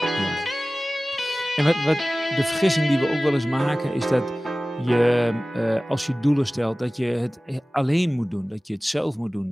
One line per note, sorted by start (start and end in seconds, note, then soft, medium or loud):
0.02 0.31 E3 medium
0.02 0.30 D4 medium
0.02 0.31 F#4 medium
0.02 0.31 G#4 medium
0.02 0.31 B4 medium
0.07 0.41 G#4 medium
0.47 1.18 C#5 loud
1.19 1.56 B4 medium
1.60 1.96 G#4 medium
2.00 3.57 E4 loud
3.58 3.90 F3 medium
3.58 3.90 D#4 medium
3.58 3.90 G4 medium
3.58 3.91 A4 medium
3.58 3.91 C5 medium
4.01 4.33 F3 medium
4.01 4.34 D#4 medium
4.01 4.33 G4 medium
4.01 4.34 A4 medium
4.01 4.34 C5 medium
4.45 4.77 F3 medium
4.45 4.77 D#4 medium
4.45 4.78 G4 medium
4.45 4.77 A4 medium
4.45 4.78 C5 medium
4.87 8.43 E3 medium
4.87 8.44 D4 medium
4.87 8.45 F#4 medium
4.87 8.46 G#4 medium
4.92 8.47 B4 medium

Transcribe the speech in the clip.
Ja. En wat, wat de vergissing die we ook wel eens maken, is dat je, eh, als je doelen stelt, dat je het alleen moet doen. Dat je het zelf moet doen.